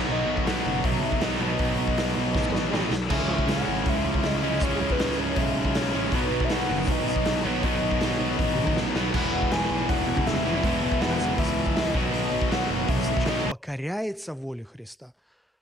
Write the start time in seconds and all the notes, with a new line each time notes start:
Already playing: B2 D#3 F#3 B3 D#4
0.08 B1 D#5
0.26 B1
0.37 kick
0.46 B1 F#5, snare, open hi-hat
0.64 F#1
0.84 B1 E5, kick, open hi-hat
1.02 B1
1.12 kick
1.21 B1 B2 D#3 F#3 B3 D#4 D#5, snare, open hi-hat
1.39 B1 B2 D#3 F#3 B3 D#4 D#5
1.59 B1, kick, open hi-hat
1.78 B1
1.88 kick
1.97 B1, snare, open hi-hat
2.17 B1
2.35 A1, kick, snare
2.52 A1, snare
2.72 A1 B2 D#3 F#3 B3 D#4, snare
2.90 B1, snare
3.09 C#2 C#3 G#3 C#4 E4 E5, kick, crash
3.27 C#2
3.38 kick
3.47 C#2 F#5, snare, open hi-hat
3.67 G#1
3.86 C#2 E5, kick, open hi-hat
4.04 C#2
4.14 kick
4.23 C#2 D#5, snare, open hi-hat
4.42 C#2 C#3 G#3 C#4 E4
4.61 C#2 C#3 G#3 C#4 C#5, kick, open hi-hat
4.65 E4
4.81 C#2
4.90 B4, kick
4.99 C#2, snare, open hi-hat
5.19 C#2 C#5
5.36 B1 E5, kick, open hi-hat
5.56 B1
5.65 kick
5.75 B1 C#5, snare, open hi-hat
5.93 A1 C#3 G#3 C#4 E4
6.12 B1 B2 D#3 F#3 B3 D#4 B4, kick, open hi-hat
6.30 B1
6.40 kick
6.44 E5
6.49 B1 F#5, snare, open hi-hat
6.69 F#1
6.87 B1, kick, open hi-hat
6.91 D#5
7.07 B1 D#5
7.16 kick
7.25 B1, snare, open hi-hat
7.44 B1 B2 D#3 F#3 B3 D#4 C#5
7.62 B1 B2 D#3 F#3 B3 D#4 D#5, kick, open hi-hat
7.82 B1
7.91 kick
8.01 B1, snare, open hi-hat
8.19 B1 D#5
8.39 A1, kick, open hi-hat
8.57 A1
8.67 kick
8.76 A1, snare
8.94 B1 F#3 B3 D#4, snare
8.99 B2 D#3
9.13 E1 E2 B2 E3 G#3 B3 F#5, kick, crash
9.17 E4
9.33 E1
9.42 kick
9.51 E1 G#5, snare, open hi-hat
9.70 B1
9.89 E1 F#5, kick, open hi-hat
10.07 E1
10.17 kick
10.26 E1 E5, snare, open hi-hat
10.45 E1 B2 E3 G#3 B3 E4
10.50 E2
10.63 E1 E2 B2 E3 G#3 B3 E4 E5, kick, open hi-hat
10.67 E3
10.82 E1
10.92 kick
11.01 E1 F#5, snare, open hi-hat
11.19 E1
11.38 C#2 E5, kick, open hi-hat
11.56 C#2
11.66 kick
11.74 C#2 D#5, snare, open hi-hat
11.94 B1 B2 D#3 F#3 B3 D#4, kick
12.12 B1 D#5, open hi-hat
12.31 B1
12.41 kick
12.50 B1 F#5, snare, open hi-hat
12.68 F#1
12.88 B1 E5, kick, open hi-hat
13.07 B1
13.17 kick
13.25 B1 B2 D#3 F#3 B3 D#4 D#5, snare, open hi-hat
13.44 B1 B2 D#3 F#3 B3 D#4